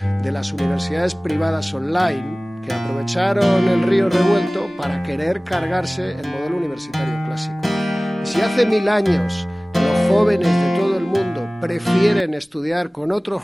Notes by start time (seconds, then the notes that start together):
Already playing: G2
0.58 F2
1.29 G2
2.00 A2
2.70 A#2
3.41 F3 A#3 D4 F4
4.11 F3 A#3 D4 F4
4.47 D4 F4
4.82 F2
5.52 C3
6.24 D3
6.94 D#3
7.63 G3 A#3 D#4 G4
8.34 G3 A#3 D#4 G4
8.70 D#4 G4
9.06 F2
9.74 F3 A3 C4 F4
10.10 C4 F4
10.43 F3 A3 C4 F4
10.79 C4 F4
11.15 A#2
11.85 F3 A#3 D4 F4